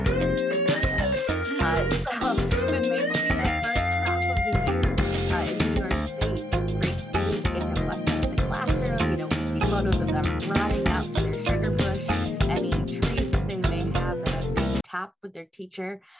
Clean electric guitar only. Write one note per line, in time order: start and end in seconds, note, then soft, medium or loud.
0.21 0.46 D#4 medium
0.83 1.08 C4 medium
1.29 1.53 D#4 medium
1.59 1.84 F4 medium
2.21 2.46 G4 medium
2.68 2.93 D#4 medium
3.30 3.54 C4 medium
3.76 4.00 D#4 medium
4.07 4.31 F4 medium
4.68 4.93 G4 medium
5.14 5.39 D#4 medium
5.77 6.01 C4 medium
6.22 6.47 D#4 medium
6.53 6.78 F4 medium
7.15 7.39 G#4 medium
7.61 7.86 D#4 medium
8.23 8.48 C4 medium
8.68 8.93 D#4 medium
9.00 9.25 F4 medium
9.61 9.86 G#4 medium
10.08 10.33 D#4 medium
10.70 10.95 C4 medium
11.15 11.40 D#4 medium
11.46 11.71 F4 medium
12.09 12.34 G#4 medium
12.56 12.81 D4 medium
13.18 13.42 C4 medium
13.64 13.88 E4 medium
13.95 14.20 F4 medium
14.57 14.81 G4 medium